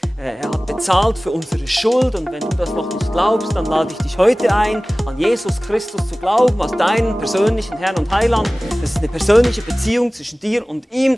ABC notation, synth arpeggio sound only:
X:1
M:4/4
L:1/8
Q:"Swing 16ths" 1/4=121
K:Fdor
V:1 name="Synth arpeggio sound"
F f A F f A F f | A F f A F f A F | f A F f A F f A | F f A F f A F f |
F f G F f G F f |]